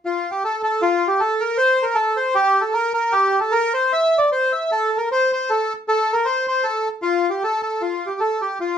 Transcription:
bandoneon
0.05 F4
0.31 G4
0.45 A4
0.63 A4
0.82 F4
1.08 G4
1.20 A4
1.40 A#4
1.58 C5
1.83 A#4
1.95 A4
2.17 C5
2.35 G4
2.61 A4
2.74 A#4
2.94 A#4
3.12 G4
3.40 A4
3.52 A#4
3.74 C5
3.93 E5
4.18 D5
4.32 C5
4.52 E5
4.72 A4
4.98 A#4
5.12 C5
5.33 C5
5.50 A4
5.88 A4
6.13 A#4
6.25 C5
6.48 C5
6.64 A4
7.02 F4
7.30 G4
7.44 A4
7.63 A4
7.82 F4
8.06 G4
8.20 A4
8.41 G4
8.60 F4

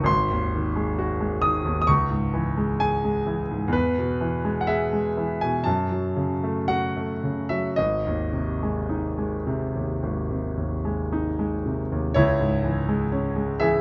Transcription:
grand piano
0.04 G#1 C6
0.31 D#2
0.55 D#3
0.76 G#3
0.99 F#4
1.20 G#3
1.42 D#3 D#6
1.65 D#2
1.82 D#6
1.87 C#2 C#6
2.10 G#2
2.34 E3
2.57 G#3
2.80 G#4 G#5
3.04 G#3
3.26 E3
3.51 G#2
3.68 E2
3.73 B4
3.98 B2
4.21 E3
4.45 G#3
4.61 F#5
4.67 G#4 E5
4.93 G#3
5.17 E3
5.41 B2 G#5
5.64 F#2 A5
5.91 F#3
6.16 C#3
6.43 A3
6.68 F#4 F#5
6.97 A3
7.24 C#3
7.49 F#3 E5
7.76 G#1 D#5
8.07 D#2
8.33 C3
8.63 G#3
8.89 D#4
9.18 G#3
9.47 C3
9.75 D#2
10.03 G#1
10.30 C3
10.57 D#2
10.85 G#3
11.12 D#4
11.39 G#3
11.66 C3
11.92 D#2
12.14 C#2 E4 C#5
12.40 G#2
12.64 E3
12.89 G#3
13.12 C#4
13.36 G#3
13.60 E3 G#4 E5

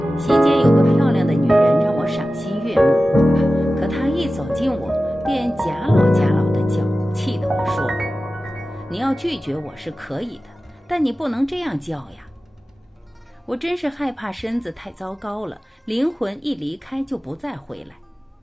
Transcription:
grand piano
Already playing: E2 D3 E3 F#3 B3 D4 G#4 B4
0.29 C#4 E4 G#4
0.63 A#2 E3 G#3 C#4 A#4
1.49 G#4 D#5
2.76 G4 A#4 C#5
3.13 D#2 D#3 G3 C#4 A#4
4.50 C#5
4.88 D#5
5.25 G5
5.59 A#5
5.88 G#2 D#3
5.94 F#3 B3 B4
7.43 C#5
7.50 F#5
7.59 A#5
7.68 C#6
7.78 F#6
7.89 A#6
8.00 C#7

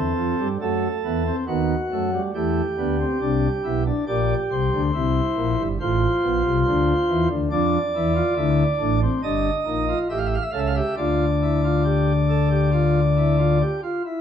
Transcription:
pipe organ
Already playing: E2 E3 C4 A4
0.16 F2 F3
0.39 G2 G3
0.61 F#2 F#3 A3 A4
1.05 E2 E3 B3
1.26 C4
1.47 D#2 D#3 B3 F#4
1.92 F#2 F#3 A3
2.13 G3
2.34 E2 E3 A3 G4
2.78 D2 D3 B3
3.00 C4
3.21 C2 C3 D4
3.64 B1 B2 E4
3.86 D4
4.07 A#1 A#2 G4 D5
4.51 C2 C3 C5
4.72 D2 D3
4.94 C2 C3 E4
5.36 A#1 A#2
5.59 G1 G2
5.80 A1 A2 F4 C5
6.23 B1 B2
6.46 C2 C3
6.67 D2 D3
7.09 E2 E3
7.30 D2 D3
7.51 F2 F3 D4 D5
7.95 E2 E3 E4
8.15 F4
8.36 D2 D3 E4
8.79 A1 A2 D4
9.02 C4
9.23 G1 G2 D4 D#5
9.66 A#1 A#2 D#4
9.89 F4
10.10 A1 A2 G4 E5
10.18 F5
10.26 E5
10.34 F5
10.42 E5
10.51 C#2 C#3 A4 F5
10.59 E5
10.66 F5
10.75 G4 E5
10.97 D2 D3 F4 D5
11.42 E4
11.64 F4
11.84 G4
12.29 A4
12.51 G4
12.72 F4
13.17 E4
13.39 F4
13.62 G4
13.83 F4
14.05 E4

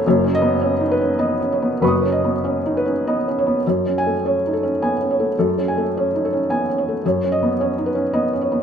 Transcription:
felt piano
0.07 F#1 F#2 C#5
0.24 C#4
0.35 D#5
0.42 B3
0.61 C#4 C#5
0.80 D#4
0.91 B4
1.01 C#4
1.18 B3 D#5
1.41 C#4
1.52 C#5
1.62 B3
1.81 F#1 F#2 B4 B5 C#6
1.88 D#6
2.03 C#4
2.12 D#5
2.24 B3
2.44 C#4 C#5
2.66 D#4
2.77 B4
2.86 C#4
3.07 B3 D#5
3.28 C#4
3.38 C#5
3.47 B3
3.67 F#2 C#5
3.86 C#4
3.98 G#5
4.07 A3
4.25 C#4 C#5
4.47 D#4
4.53 A4
4.63 C#4
4.82 B3 G#5
5.01 C#4
5.11 C#5
5.20 A3
5.39 F#2 A4
5.58 C#4
5.68 G#5
5.78 A3
5.97 C#4 C#5
6.15 D#4
6.25 A4
6.33 C#4
6.50 B3 G#5
6.69 C#4
6.78 C#5
6.89 A3
7.05 F#2 C#5
7.24 C#4
7.32 D#5
7.43 B3
7.60 C#4 C#5
7.78 D#4
7.86 B4
7.95 C#4
8.13 B3 D#5
8.33 C#4
8.41 C#5
8.52 B3

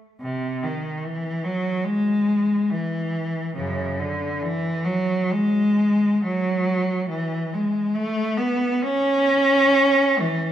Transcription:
cello
0.21 C3
0.63 D#3
1.04 E3
1.44 F#3
1.85 G#3
2.70 E3
3.56 F#2 C#3
4.00 D3
4.42 E3
4.85 F#3
5.32 G#3
6.21 F#3
7.09 E3
7.54 G#3
7.96 A3
8.37 B3
8.82 C#4
10.19 E3

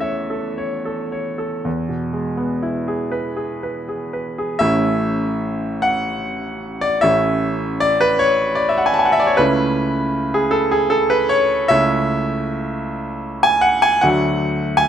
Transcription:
grand piano
Already playing: E2 E3 A3 C#4 E4 A4 F#5
0.00 C#5 E5
0.30 A4
0.58 C#5
0.85 A4
1.12 C#5
1.38 A4
1.65 E2
1.89 B2
2.13 G#3
2.37 B3
2.62 E4
2.88 G#4
3.12 B4
3.37 G#4
3.63 B4
3.88 G#4
4.13 B4
4.38 G#4
4.59 A1 A3 C#4 E4 E5
5.82 F#5
6.81 D5
7.01 A1 A3 C#4 E4 E5
7.80 D5
8.01 B4
8.19 C#5
8.55 D5
8.69 E5
8.78 F#5
8.86 G#5
8.94 A5
8.99 G#5
9.05 F#5
9.12 E5
9.20 D5
9.27 C#5
9.37 C#2 A3 C#4 E4 B4
10.34 G#4
10.51 A4
10.71 G#4
10.90 A4
11.10 B4
11.29 C#5
11.68 C#2 A3 C#4 E4 E5
13.43 G#5
13.61 F#5
13.82 G#5
14.01 D2 F#3 A3 D4 F#5
14.77 G#5

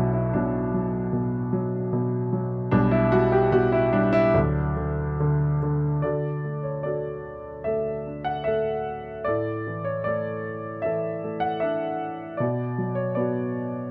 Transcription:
grand piano
Already playing: B1 B2 F#3 E4 F#4
0.13 E4
0.33 B2 F#3 D4
0.74 F#3
1.13 B2
1.53 F#3
1.93 B2
2.33 F#3
2.71 B1 B2 G3 D4
2.91 E4
3.12 G3 F#4
3.32 G4
3.52 B2 F#4
3.72 E4
3.93 G3 D4
4.13 E4
4.34 D2 D3 F#3 D4
4.77 D3
5.20 D3
5.63 D3
6.02 D3 F#4 A4 D5
6.44 A3
6.63 C#5
6.83 D4 F#4 A4 D5
7.64 A3 A4 E5
8.07 D4
8.25 F#5
8.44 A3 A4 E5
9.24 A2 A4 D5
9.67 E3
9.84 C#5
10.04 A3 A4 D5
10.82 E3 A4 E5
11.24 A3
11.40 F#5
11.60 D4 A4 E5
12.37 B2 F#4 D5
12.78 F#3
12.95 C#5
13.15 B3 F#4 D5

